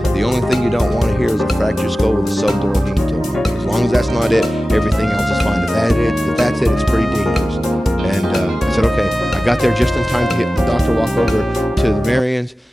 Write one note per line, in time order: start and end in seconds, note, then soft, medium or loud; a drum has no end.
0.00 1.01 G#3 medium
0.00 0.98 F4 medium
0.00 0.50 G4 medium
0.00 0.50 D#5 medium
0.04 0.46 G#1 medium
0.04 0.34 G#3 medium
0.04 0.34 F4 medium
0.04 0.34 G4 medium
0.04 0.34 C5 medium
0.04 kick medium
0.04 closed hi-hat medium
0.31 0.52 A#5 medium
0.31 closed hi-hat medium
0.42 0.70 G#3 medium
0.42 0.70 F4 medium
0.42 0.70 G4 medium
0.42 0.70 D#5 medium
0.52 0.76 G1 medium
0.52 0.79 G#4 medium
0.52 0.79 F5 medium
0.52 0.79 G#5 medium
0.52 cross-stick loud
0.52 closed hi-hat medium
0.80 0.99 F#1 medium
0.80 0.97 G#3 medium
0.80 0.96 F4 medium
0.80 0.96 G4 medium
0.80 1.00 G4 medium
0.80 1.27 D#5 medium
0.80 0.97 D#5 medium
0.80 kick medium
0.80 cross-stick soft
0.80 closed hi-hat medium
0.91 cross-stick soft
1.01 1.25 F1 loud
1.01 1.31 G#3 medium
1.01 1.08 C#4 medium
1.01 1.32 D4 medium
1.01 2.93 G4 medium
1.01 1.31 G4 medium
1.01 2.93 G#4 medium
1.01 2.93 C5 medium
1.01 1.31 C5 medium
1.01 kick loud
1.01 closed hi-hat medium
1.08 2.96 D4 medium
1.28 1.47 D#2 medium
1.28 closed hi-hat medium
1.39 1.67 G#3 medium
1.39 1.67 D4 medium
1.39 1.67 G4 medium
1.39 1.67 C5 loud
1.50 1.92 F2 medium
1.50 kick medium
1.50 cross-stick loud
1.50 closed hi-hat medium
1.77 1.94 G#3 medium
1.77 1.94 D4 medium
1.77 1.94 G4 medium
1.77 1.94 C5 medium
1.77 closed hi-hat medium
1.99 2.41 G2 medium
1.99 2.29 G#3 medium
1.99 2.29 D4 medium
1.99 2.29 G4 medium
1.99 2.29 C5 medium
1.99 kick medium
1.99 closed hi-hat medium
2.27 closed hi-hat medium
2.37 2.65 G#3 medium
2.37 2.65 D4 medium
2.37 2.48 G4 medium
2.37 2.48 D5 medium
2.48 2.89 C2 medium
2.48 2.74 F5 medium
2.48 2.74 A#5 medium
2.48 cross-stick medium
2.48 closed hi-hat medium
2.75 3.22 G#4 medium
2.75 3.22 D5 medium
2.75 kick medium
2.75 cross-stick soft
2.75 closed hi-hat medium
2.86 cross-stick soft
2.97 3.20 D#2 loud
2.97 3.69 D#3 medium
2.97 3.03 F#3 medium
2.97 3.27 G3 medium
2.97 4.88 D#4 medium
2.97 3.27 D#4 medium
2.97 4.88 F4 medium
2.97 3.27 F4 medium
2.97 3.27 C#5 medium
2.97 4.88 D#5 medium
2.97 kick loud
2.97 closed hi-hat medium
3.03 4.91 G3 medium
3.24 3.42 C2 medium
3.24 closed hi-hat medium
3.34 3.62 G3 medium
3.34 3.62 D#4 medium
3.34 3.62 F4 medium
3.34 3.62 C#5 loud
3.45 3.87 A#1 medium
3.45 kick medium
3.45 cross-stick medium
3.45 closed hi-hat medium
3.72 3.89 G3 medium
3.72 3.89 D#4 medium
3.72 3.89 F4 medium
3.72 3.89 G4 medium
3.72 closed hi-hat medium
3.94 4.36 C#2 medium
3.94 4.24 G3 medium
3.94 4.24 D#4 medium
3.94 4.24 F4 medium
3.94 4.08 C5 medium
3.94 4.24 C#5 medium
3.94 kick loud
3.94 closed hi-hat medium
4.08 4.20 G4 medium
4.08 4.21 A#4 medium
4.22 4.31 D#4 medium
4.22 4.31 G4 medium
4.22 closed hi-hat medium
4.32 4.60 G3 medium
4.32 4.89 C4 medium
4.32 4.89 D#4 medium
4.32 4.60 D#4 medium
4.32 4.60 F4 medium
4.32 4.60 C#5 medium
4.42 4.85 D#2 medium
4.42 cross-stick medium
4.42 closed hi-hat medium
4.70 4.86 G3 medium
4.70 4.86 D#4 medium
4.70 4.86 F4 medium
4.70 4.86 C#5 medium
4.70 4.91 D#5 medium
4.70 kick medium
4.70 closed hi-hat medium
4.81 cross-stick soft
4.91 5.15 A#1 medium
4.91 5.64 A#2 medium
4.91 5.88 A#3 medium
4.91 5.22 A#3 medium
4.91 5.88 C#4 soft
4.91 5.22 C#4 medium
4.91 5.87 G#4 medium
4.91 5.22 G#4 medium
4.91 4.99 B4 medium
4.91 5.22 C5 medium
4.91 5.70 F5 medium
4.91 kick loud
4.91 closed hi-hat medium
4.97 5.91 C5 medium
5.19 5.38 C#2 medium
5.19 closed hi-hat medium
5.30 5.58 A#3 medium
5.30 5.58 C#4 medium
5.30 5.58 G#4 medium
5.30 5.58 C5 medium
5.40 5.82 F2 medium
5.40 kick medium
5.40 cross-stick loud
5.40 closed hi-hat medium
5.68 5.84 A#3 medium
5.68 5.84 C#4 medium
5.68 5.85 G#4 medium
5.68 5.84 A#4 medium
5.68 5.92 D#5 medium
5.68 closed hi-hat medium
5.89 6.32 D#2 medium
5.89 6.62 D#3 medium
5.89 6.85 G#3 medium
5.89 6.20 G#3 medium
5.89 6.85 D#4 soft
5.89 6.20 D#4 medium
5.89 6.85 F4 medium
5.89 6.20 F4 medium
5.89 6.85 C#5 medium
5.89 6.20 C#5 medium
5.89 6.39 C#5 medium
5.89 kick medium
5.89 closed hi-hat medium
6.17 closed hi-hat medium
6.27 6.55 G#3 medium
6.27 6.55 D#4 medium
6.27 6.55 F4 medium
6.27 6.55 A#4 medium
6.38 6.62 D2 medium
6.38 6.64 C#5 medium
6.38 cross-stick medium
6.38 closed hi-hat medium
6.65 6.85 C#2 medium
6.65 6.82 G#3 medium
6.65 6.82 D#4 medium
6.65 6.82 F4 medium
6.65 6.82 C#5 medium
6.65 7.60 D#5 medium
6.65 kick medium
6.65 closed hi-hat medium
6.76 cross-stick soft
6.87 7.11 C2 medium
6.87 7.60 C3 medium
6.87 8.80 G#3 medium
6.87 7.17 A#3 medium
6.87 8.80 C4 medium
6.87 7.17 F4 medium
6.87 8.80 F4 medium
6.87 7.17 G#4 medium
6.87 8.80 A#4 medium
6.87 7.17 C5 medium
6.87 kick loud
6.87 closed hi-hat medium
7.15 7.33 C#2 medium
7.15 closed hi-hat medium
7.25 7.53 A#3 medium
7.25 7.53 F4 medium
7.25 7.53 G#4 medium
7.25 7.53 A#4 loud
7.36 7.78 D#2 medium
7.36 kick medium
7.36 cross-stick loud
7.36 closed hi-hat medium
7.63 7.80 A#3 medium
7.63 7.80 F4 medium
7.63 7.80 G#4 medium
7.63 7.80 C5 medium
7.63 closed hi-hat medium
7.86 8.28 F2 medium
7.86 8.15 A#3 medium
7.86 8.15 F4 medium
7.86 8.15 G#4 medium
7.86 8.15 A#4 loud
7.86 kick loud
7.86 closed hi-hat medium
7.99 8.12 C4 medium
7.99 8.12 D#4 medium
8.13 8.23 F4 medium
8.13 closed hi-hat medium
8.23 8.51 A#3 medium
8.23 8.34 D#4 medium
8.23 8.51 F4 medium
8.23 8.34 G4 medium
8.23 8.51 G#4 medium
8.23 8.51 D#5 medium
8.34 8.58 D#2 medium
8.34 8.47 F4 medium
8.34 8.47 G#4 medium
8.34 cross-stick medium
8.34 closed hi-hat medium
8.49 8.82 G#4 medium
8.49 8.82 C5 medium
8.61 8.80 D2 medium
8.61 8.78 A#3 medium
8.61 8.78 F4 medium
8.61 8.78 G#4 medium
8.61 8.78 C5 medium
8.61 8.82 C#5 medium
8.61 kick medium
8.61 cross-stick soft
8.61 closed hi-hat medium
8.73 cross-stick soft
8.82 9.06 C#2 loud
8.82 9.55 C#3 medium
8.82 10.76 F3 medium
8.82 9.13 C#4 medium
8.82 10.76 C#4 medium
8.82 10.76 D#4 medium
8.82 9.13 F4 medium
8.82 9.13 C5 medium
8.82 10.75 C5 medium
8.82 9.13 D#5 medium
8.82 9.61 D#5 loud
8.82 kick loud
8.82 closed hi-hat medium
9.11 9.29 A#1 medium
9.11 closed hi-hat medium
9.21 9.49 C#4 medium
9.21 9.49 F4 medium
9.21 9.49 C5 medium
9.21 9.49 D#5 medium
9.33 9.74 G#1 medium
9.33 kick medium
9.33 cross-stick loud
9.33 closed hi-hat medium
9.59 9.76 C#4 medium
9.59 9.76 F4 medium
9.59 9.76 C5 medium
9.59 10.59 C5 loud
9.59 9.76 F5 medium
9.59 closed hi-hat medium
9.82 10.23 F1 medium
9.82 10.11 C#4 medium
9.82 10.11 F4 medium
9.82 10.11 C5 medium
9.82 10.11 D#5 medium
9.82 kick medium
9.82 closed hi-hat medium
10.09 closed hi-hat medium
10.20 10.47 C#4 medium
10.20 10.47 F4 medium
10.20 10.47 C5 medium
10.20 10.47 F5 medium
10.30 10.53 F2 medium
10.30 cross-stick loud
10.30 closed hi-hat medium
10.57 10.76 E2 medium
10.57 10.74 C#4 medium
10.57 10.74 F4 medium
10.57 12.20 G4 medium
10.57 10.74 C5 medium
10.57 10.74 F5 medium
10.57 kick medium
10.57 cross-stick soft
10.57 closed hi-hat medium
10.69 cross-stick soft
10.79 11.02 D#2 medium
10.79 11.51 D#3 medium
10.79 12.20 F3 medium
10.79 12.20 C#4 medium
10.79 11.09 C#4 medium
10.79 12.20 D#4 medium
10.79 11.09 F4 medium
10.79 12.20 G4 medium
10.79 11.09 G4 medium
10.79 11.09 D#5 medium
10.79 kick loud
10.79 closed hi-hat medium
11.07 11.25 C2 medium
11.07 closed hi-hat medium
11.17 11.45 C#4 medium
11.17 11.45 F4 medium
11.17 11.45 G4 medium
11.17 11.45 C#5 medium
11.28 11.70 A#1 medium
11.28 kick medium
11.28 cross-stick medium
11.28 closed hi-hat medium
11.55 11.72 C#4 medium
11.55 11.72 F4 medium
11.55 11.72 G4 medium
11.55 11.72 C5 medium
11.55 closed hi-hat medium
11.77 12.19 C#2 medium
11.77 12.07 C#4 medium
11.77 12.07 F4 medium
11.77 12.07 G4 medium
11.77 12.03 D#5 medium
11.77 kick loud
11.77 closed hi-hat medium
12.04 12.20 D#5 medium
12.04 closed hi-hat medium
12.15 12.20 C#4 medium
12.15 12.20 F4 medium
12.15 12.20 G4 medium
12.15 12.20 C#5 medium